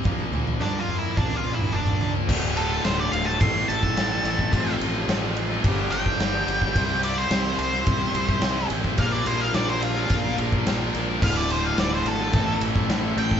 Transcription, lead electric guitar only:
\new Staff \with { instrumentName = "Lead electric guitar" } { \time 4/4 \key d \minor \tempo 4 = 107 r4 \tuplet 3/2 { <d' d''>8 <f' f''>8 <e' e''>8 <d' d''>8 <f' f''>8 <e' e''>8 } <d' d''>8. r16 | r8 a'8 c''16 d''16 f''16 a''16 c'''8 a''4.~ | a''8 r2 g''4.~ | g''8 d''16 c''8. c''2 r8 |
f''16 d''16 c''16 f''16 d''16 c''16 f'4 r4. | f''16 d''16 c''16 f''16 d''16 c''16 a'4 r4 g''8 | }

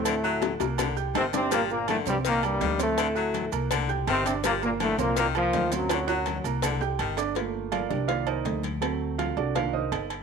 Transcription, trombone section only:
\new Staff \with { instrumentName = "Trombone section" } { \clef bass \time 4/4 \key c \dorian \tempo 4 = 164 <a, a>4. r4. <c c'>8 <c c'>8 | <bes, bes>8 <bes, bes>8 <a, a>8 <g, g>8 <bes, bes>8 <g, g>4 <a, a>8~ | <a, a>4. r4. <c c'>8 <c c'>8 | <bes, bes>8 <bes, bes>8 <a, a>8 <bes, bes>8 <bes, bes>8 <f f'>4 <fis, fis>8~ |
<fis, fis>4. r2 r8 | r1 | r1 | }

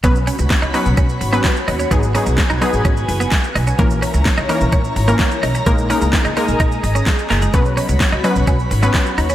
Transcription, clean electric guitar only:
\new Staff \with { instrumentName = "Clean electric guitar" } { \time 4/4 \key b \major \tempo 4 = 128 b16 r16 cis'16 r8 dis'16 dis'16 r16 cis'16 r8 b16 r8 dis'16 cis'16 | b16 r16 cis'16 r8 dis'16 dis'16 r16 cis'16 r8 b16 r8 dis'16 cis'16 | ais16 r16 cis'16 r8 dis'16 dis'16 r16 cis'16 r8 ais16 r8 dis'16 cis'16 | ais16 r16 cis'16 r8 dis'16 dis'16 r16 dis'16 r8 cis'16 r8 ais16 gis16 |
b16 r16 cis'16 r8 dis'16 dis'16 r16 cis'16 r8 b16 r8 dis'16 cis'16 | }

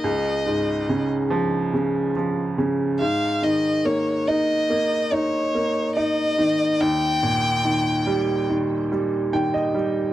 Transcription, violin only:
\new Staff \with { instrumentName = "Violin" } { \time 4/4 \key ees \mixolydian \tempo 4 = 71 ees''4~ ees''16 r2 r16 f''8 | ees''8 des''8 ees''4 des''4 ees''4 | g''2 r2 | }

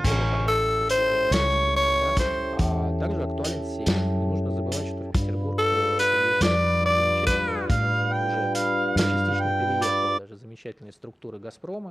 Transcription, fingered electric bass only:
\new Staff \with { instrumentName = "Fingered electric bass" } { \clef bass \time 12/8 \key a \dorian \tempo 4. = 47 a,,4. cis,4. e,4. fis,4. | g,4. f,4. a,4. g,4. | }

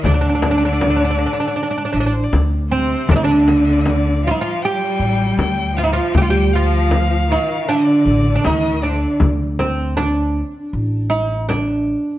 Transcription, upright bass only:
\new Staff \with { instrumentName = "Upright bass" } { \clef bass \time 4/4 \tempo 4 = 79 d,2 r8 a,,8 d,4 | d,2 r8 a,,8 d,4 | d,2 r8 a,,8 d,4 | d,2 a,,2 | }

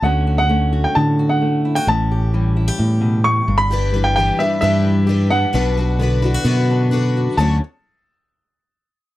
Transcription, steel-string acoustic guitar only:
\new Staff \with { instrumentName = "Steel-string acoustic guitar" } { \time 4/4 \key d \major \tempo 4 = 131 << { <a cis' fis'>8 fis'8 cis'8 fis'4 fis'4 e'16 fis'16 | cis'8 g'8 g8 e'16 g'4.~ g'16 d'8 | g'8 g8 g'4 d'4 g'8 d'8 | d'8 fis'8 b8 e'16 fis'8. d'4 fis'8 |
<a cis' fis'>8 r2. r8 | } \\ { d4 a4 a,4 a4 | a,4 e4 e,8 b,8 a,8 g,8~ | g,8 e4 g,4 e4 g,8 | b,4 d4 fis,4 d4 |
d8 r2. r8 | } >> }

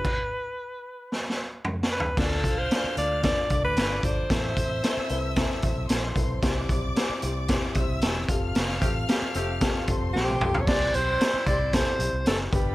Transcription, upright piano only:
\new Staff \with { instrumentName = "Upright piano" } { \time 4/4 \key c \major \tempo 4 = 113 r1 | <d' f' a' d''>8 <f' a' c''>8 <d' f' a' d''>8 <d' f' a' d''>8 <d' f' a' d''>8 <d' f' a' d''>8 <d' f' a' d''>8 <d' f' a' d''>8 | <c' e' a' c''>8 <c' e' a' c''>8 <c' e' a' c''>8 <c' e' a' b'>8 <c' e' a' c''>8 <c' e' a' c''>8 <c' e' a' c''>8 <c' e' a' b'>8 | <c' e' g' c''>8 <c' e' g' c''>8 <c' e' g' c''>8 <c' e' g' c''>8 <c' e' g' c''>8 <c' e' g' c''>8 <c' e' g' c''>8 <c' f' g' a'>8~ |
<c' f' g' a'>8 <c' f' g' a'>8 <c' f' g' a'>8 <c' f' g' a'>8 <c' f' g' a'>8 <c' f' g' a'>8 <c' f' g' a'>8 <c' f' g' a'>8 | <c' e' g' c''>8 <c' e' g' c''>8 <c' e' g' c''>8 <c' e' g' c''>8 <c' e' g' a'>8 <c' e' g' c''>8 <c' e' g' c''>8 <b d' g' b'>8 | }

